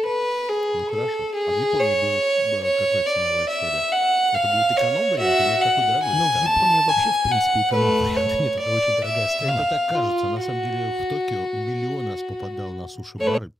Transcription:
0.07 B4
0.49 G#4
0.91 A4
1.35 G#4
1.80 C#5
2.65 C#5
3.07 D5
3.50 E5
3.92 F#5
4.35 F5
4.78 C#5
5.20 F#4 E5
5.62 F#5
6.03 G#5
6.46 A5
6.89 G#5
7.31 F#5
7.73 A3 B4
8.17 C#5
8.60 D5
9.04 E5
9.49 F5
9.95 F4
10.41 F#4
13.20 A3 C#5
13.27 B4
13.35 C#5

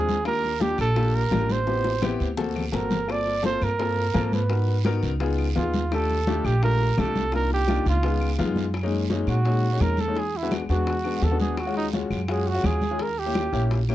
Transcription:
Already playing: D#2 G#3 C4 D4 F4 G#4
0.09 high conga, short guiro
0.25 A#3 D4 F4 G4 A#4, high bongo, high conga, long guiro, claves
0.43 high bongo, high conga
0.60 A#3 D4 F4 G4, high bongo, high conga, short guiro
0.78 A#1 A4, high bongo, high conga, short guiro, claves
0.96 A#3 D4 F4 G4, high bongo, high conga, long guiro
1.14 A#4, high bongo, high conga
1.31 A1 A#3 D4 F4 G4, high bongo, low bongo, high conga, short guiro, claves
1.50 C5, high conga, short guiro
1.66 B3 C4 E4 G4, high bongo, high conga, long guiro
1.84 high bongo, high conga
2.02 B3 C4 E4 G4, low bongo, high conga, short guiro, claves
2.20 D2, high conga, short guiro
2.37 A#3 C4 F#4 A4, low bongo, high conga, long guiro
2.56 low bongo, high conga, claves
2.72 G1 A#3 C4 F#4 A4 A#4, low bongo, high conga, short guiro
2.91 low bongo, high conga, short guiro
3.08 A#3 C4 F4 A4 D5, high bongo, high conga, long guiro, claves
3.26 high bongo, high conga
3.42 A#3 C4 F4 A4 C5, high bongo, high conga, short guiro
3.61 G2 A#4, high bongo, high conga, short guiro, claves
3.79 A#3 C4 F4 A4, high bongo, high conga, long guiro
3.96 high bongo, high conga
4.14 G#2 A#3 C4 F4 A4, high bongo, low bongo, high conga, short guiro, claves
4.32 B4, high conga, short guiro
4.50 B3 D#4 F#4 A#4, high bongo, high conga, long guiro
4.67 high bongo, high conga
4.85 B3 D#4 F#4 A#4, high bongo, high conga, short guiro, claves
5.03 C#2, high bongo, high conga, short guiro
5.20 B3 D#4 F4 G#4, high bongo, high conga, long guiro
5.38 high bongo, high conga, claves
5.56 D#2 B3 D#4 F4 G#4, high bongo, low bongo, high conga, short guiro
5.74 high conga, short guiro
5.92 A3 D4 F4 G4 A4, high bongo, high conga, long guiro, claves
6.10 high bongo, high conga
6.27 A3 D4 F4 G4, high bongo, high conga, short guiro
6.44 A#1 G4, high bongo, high conga, short guiro, claves
6.62 A3 D4 F4 G4 A#4, high bongo, high conga, long guiro
6.80 high bongo, high conga
6.97 C2 A3 D4 F4 G4 A4, high bongo, low bongo, high conga, short guiro, claves
7.16 high conga, short guiro
7.32 A#3 D4 D#4 F4 A#4, high bongo, high conga, long guiro
7.51 G4, high bongo, high conga
7.68 A#3 D4 D#4 F4, high bongo, high conga, short guiro, claves
7.85 C#2 F4, high bongo, high conga, short guiro
8.03 G#3 B3 D#4 F4, high bongo, high conga, long guiro
8.21 high bongo, high conga, claves
8.38 F#2 G#3 B3 D#4 F4, high bongo, low bongo, high conga, short guiro
8.56 high conga, short guiro
8.74 high bongo, high conga, long guiro, claves
8.83 G#3 A#3 C#4 D#4
8.92 high bongo, high conga
9.10 G#3 A#3 C#4 D#4, high bongo, high conga, short guiro
9.27 A#2 F#4, high bongo, high conga, short guiro, claves
9.45 G#3 A#3 C#4 D#4, high bongo, high conga, long guiro
9.63 high bongo, high conga
9.73 G#3 A#3 C#4 D#4
9.80 E2 A#4, high bongo, low bongo, high conga, short guiro, claves
9.97 A4, high conga, short guiro
10.08 G#3 A#3 C#4 D#4
10.15 G#4, high bongo, high conga, long guiro
10.34 E4, high bongo, high conga
10.43 G#3 B3 D4 F#4
10.51 high bongo, high conga, short guiro, claves
10.69 E2 G#3 B3 D4 F#4, high bongo, high conga, short guiro
10.87 high bongo, high conga, long guiro
11.04 G#3 B3 D4 F#4, high bongo, high conga, claves
11.22 D#2 A4, high bongo, low bongo, high conga, short guiro
11.31 G#3 B3 D4 F#4
11.40 G#4, high conga, short guiro
11.57 F#4, high bongo, high conga, long guiro, claves
11.66 G#3 C#4 F4 F#4
11.76 D#4, high bongo, high conga
11.93 G#3 C#4 F4 F#4, high bongo, high conga, short guiro
12.10 F#2, high bongo, high conga, short guiro, claves
12.28 G#3 C#4 F4 F#4 G#4, high bongo, high conga, long guiro
12.46 F#4, high bongo, high conga
12.54 G#3 C#4 F4 F#4
12.64 D#2 G#4, high bongo, low bongo, high conga, short guiro, claves
12.81 high conga, short guiro
12.91 G#3 C#4 F4 G#4
12.99 A#4, high bongo, high conga, long guiro
13.17 G4, high bongo, high conga
13.26 A#3 C#4 E4 G4
13.35 high bongo, high conga, short guiro, claves
13.52 A#1 A#3 C#4 E4 G4, high bongo, high conga, short guiro
13.71 high bongo, high conga, long guiro
13.88 A#3 C#4 E4 G4, high bongo, high conga, claves

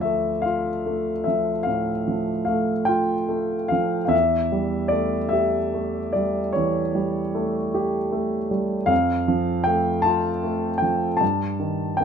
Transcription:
Already playing: D2 F3 D5
0.01 A3 E5
0.42 F5
0.46 F4
0.86 A3
1.24 F3 E5
1.63 A2 F5
2.08 F3
2.45 A3 F5
2.85 F4 G5
3.29 A3
3.68 F3 F5
4.05 E2 E5 F5
4.52 G3
4.88 A3 D5
5.29 G4 E5
5.74 A3
6.13 G3 D5
6.53 E3 C#5
6.95 G3
7.35 A3
7.74 G4
8.12 A3
8.51 G3
8.86 F2 F5
9.28 F3
9.64 A3 G5
10.02 F4 A5
10.44 A3
10.78 G5
10.82 F3
11.17 A5
11.21 G2
11.60 D#3
11.97 A#3 D#4 G5

